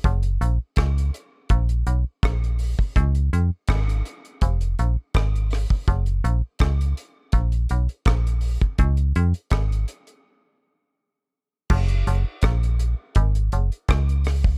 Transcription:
<<
  \new Staff \with { instrumentName = "FM bass" } { \clef bass \time 4/4 \key fis \major \tempo 4 = 82 fis,,8 ais,,16 r16 cis,8 r8 ais,,8 b,,16 r16 ais,,8. r16 | cis,8 eis,16 r16 gis,,8 r8 eis,,8 ais,,16 r16 gis,,8. r16 | fis,,8 ais,,16 r16 cis,8 r8 ais,,8 b,,16 r16 ais,,8. r16 | cis,8 eis,16 r16 gis,,8 r2 r8 |
fis,,8 fis,,16 r16 ais,,8. r16 gis,,8 fis,,16 r16 cis,4 | }
  \new DrumStaff \with { instrumentName = "Drums" } \drummode { \time 4/4 <hh bd>16 hh16 hh8 <hh bd ss>16 hh16 hh8 <hh bd>16 hh16 hh8 <hh bd ss>16 hh16 hho16 bd16 | <hh bd>16 hh16 hh8 <hh bd ss>16 hh16 hh16 hh16 <hh bd>16 hh16 hh8 <hh bd ss>16 hh16 <hho ss>16 bd16 | <hh bd>16 hh16 hh8 <hh bd ss>16 hh16 hh8 <hh bd>16 hh16 hh16 hh16 <hh bd ss>16 hh16 hho16 <hh bd>16 | <hh bd>16 hh16 hh16 hh16 <hh bd ss>16 hh16 hh16 hh16 r4 r4 |
<cymc bd>16 hh16 hh8 <hh bd ss>16 hh16 hh8 <hh bd>16 hh16 hh16 hh16 <hh bd ss>16 hh16 <hho ss>16 bd16 | }
>>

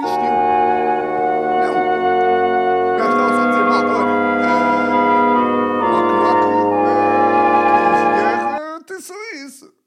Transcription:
<<
  \new Staff \with { instrumentName = "Flute" } { \time 3/4 \key ees \minor \tempo 4 = 63 aes''4 ges''2 | des'''4 ces'''4 ces'''8 r8 | bes''4 aes''2 | }
  \new Staff \with { instrumentName = "Oboe" } { \time 3/4 \key ees \minor ges''4 ges''2 | f''4 f''4 f''8 ees''8 | d''8 r8 d''2 | }
  \new Staff \with { instrumentName = "Clarinet" } { \time 3/4 \key ees \minor ges'4 ges'2 | aes'4 aes'4 aes'8 ges'8 | f'8 r8 f'2 | }
  \new Staff \with { instrumentName = "French horn" } { \time 3/4 \key ees \minor bes4 bes2 | ces'4 ces'4 ces'4 | bes8 r8 bes2 | }
  \new Staff \with { instrumentName = "Bassoon" } { \clef bass \time 3/4 \key ees \minor ees,2 ges,4 | aes,2. | aes,2~ aes,8 r8 | }
>>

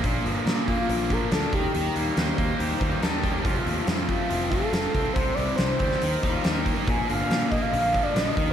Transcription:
<<
  \new Staff \with { instrumentName = "Soft synth lead" } { \time 4/4 \key bes \major \tempo 4 = 140 r4. f'4 bes'8 a'8 g'8~ | g'4. r2 r8 | r4. f'4 a'4. | c''8 d''8 c''2~ c''8 r8 |
r4. ees''16 f''16 f''8. d''16 ees''8. r16 | }
  \new Staff \with { instrumentName = "Lead electric guitar" } { \time 4/4 \key bes \major r1 | r4 c''2 a'8 g'8 | f'4~ f'16 r2 r8. | r2 r8 f'8 bes'8 ees''8 |
aes''8 f''8. r2 r8. | }
  \new Staff \with { instrumentName = "Distorted electric guitar" } { \time 4/4 \key bes \major bes,8 d8 d8 bes8 f'8 d'8 f'8 ees8 | ees8 bes8 ees8 bes8 g'8 ees'8 g'8 ees'8 | f,8 c8 f8 a8 f'8 c'8 f'8 c'8 | c8 e8 e8 g8 ees8 ees'8 g'8 ees'8 |
bes,8 d8 d8 bes8 f'8 d'8 f'8 ees8 | }
  \new Staff \with { instrumentName = "Overdriven electric guitar" } { \clef bass \time 4/4 \key bes \major bes,8 f8 bes,8 bes8 bes,8 f8 d'8 ees8 | ees8 g8 ees8 bes8 ees8 g8 ees'8 bes8 | f8 a8 f8 c'8 f8 a8 f'8 c'8 | c8 g8 c8 c'8 ees8 g8 ees'8 bes8 |
bes,8 d8 d8 bes8 d8 f8 d'8 ees8 | }
  \new Staff \with { instrumentName = "Picked electric bass" } { \clef bass \time 4/4 \key bes \major bes,,8 g,,8 bes,4 bes,,4 d,8 ees,8 | ees,8 ees,8 ees,8 ees,8 ees,8 ees,8 ees,4 | f,,8 ees,8 f,4 f,,4 f,,8 c,8 | c,8 c,8 c,8 d,8 ees,8 ees,8 ees,4 |
bes,,8 g,,8 bes,4 bes,,4 bes,,8 ees,8 | }
  \new DrumStaff \with { instrumentName = "Drums" } \drummode { \time 4/4 <hho bd>8 hho8 <hho sn>8 <hho bd>8 hho8 <hho bd>8 <hho sn>8 <hho bd>8 | hho8 hho8 <hho sn>8 <hho bd>8 hho8 <hho bd>8 <hho sn>8 <hho bd>8 | <hho bd>8 hho8 <hho sn>8 <hho bd>8 hho8 <hho bd>8 <hho sn>8 <hho bd>8 | <hho bd>8 hho8 <hho sn>8 <hho bd>16 sn16 hho8 <hho bd>8 <hho sn>8 <hho bd>8 |
<hho bd>8 hho8 <hho sn>8 <hho bd>8 hho8 <hho bd>8 <hho sn>8 <hho bd>8 | }
>>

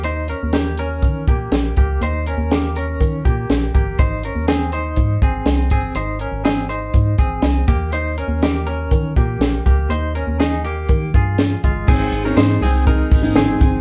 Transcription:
<<
  \new Staff \with { instrumentName = "Clean electric guitar" } { \time 4/4 \key aes \major \tempo 4 = 122 <ees' c''>8 <des' bes'>8 <bes g'>8 <des' bes'>4 <bes g'>4 <bes g'>8 | <ees' c''>8 <des' bes'>8 <bes g'>8 <des' bes'>4 <bes g'>4 <bes g'>8 | <ees' c''>8 <des' bes'>8 <c' aes'>8 <ees' c''>4 <c' aes'>4 <c' aes'>8 | <ees' c''>8 <des' bes'>8 <c' aes'>8 <ees' c''>4 <c' aes'>4 <bes g'>8 |
<ees' c''>8 <des' bes'>8 <bes g'>8 <des' bes'>4 <bes g'>4 <bes g'>8 | <ees' c''>8 <des' bes'>8 <ees' aes'>8 <bes g'>4 <f' aes'>4 <aes f'>8 | <c' aes'>8. <des' bes'>16 <ees' c''>8 <c' aes'>8 <ees' bes'>4 <c' aes'>4 | }
  \new Staff \with { instrumentName = "Steel-string acoustic guitar" } { \time 4/4 \key aes \major r1 | r1 | r1 | r1 |
r1 | r1 | <aes c' ees' aes'>8. <aes c' ees' aes'>8. <aes c' ees' aes'>8 <aes c' ees' aes'>8. <aes, ees aes c' ees' aes'>8. <aes c' ees' aes'>8 | }
  \new Staff \with { instrumentName = "FM bass" } { \clef bass \time 4/4 \key aes \major ees,8. ees,4~ ees,16 ees8 bes,8 bes,,8 des,8 | ees,8. ees,4~ ees,16 ees8 bes,8 bes,,8 g,,8 | aes,,8. ees,4~ ees,16 aes,8 aes,,8 c,8 g,,8 | aes,,8. aes,,4~ aes,,16 aes,8 aes,,8 c,8 ees,8~ |
ees,8. ees,4~ ees,16 ees8 bes,8 bes,,8 des,8 | ees,8. ees,4~ ees,16 ees8 g,4 g,,8 | aes,,8 aes,,8 aes,8 c,4 aes,,8 g,,8 g,,8 | }
  \new DrumStaff \with { instrumentName = "Drums" } \drummode { \time 4/4 hh8 hh8 <hh sn>8 hh8 <hh bd>8 <hh bd>8 <hh sn>8 <hh bd>8 | hh8 hh8 <hh sn>8 hh8 <hh bd>8 <hh bd>8 <hh sn>8 <hh bd>8 | <hh bd>8 hh8 <hh sn>8 hh8 <hh bd>8 <hh bd>8 <hh sn>8 <hh bd>8 | hh8 hh8 <hh sn>8 hh8 <hh bd>8 <hh bd>8 <hh sn>8 <hh bd>8 |
hh8 hh8 <hh sn>8 hh8 <hh bd>8 <hh bd>8 <hh sn>8 <hh bd>8 | hh8 hh8 <hh sn>8 hh8 <hh bd>8 <hh bd>8 <hh sn>8 <hh bd>8 | <cymc bd>8 <hho hhp>8 <hho hhp sn>8 <hho hhp>8 <hho hhp bd>8 <hho hhp bd>8 <hho hhp sn>8 <hho hhp bd>8 | }
>>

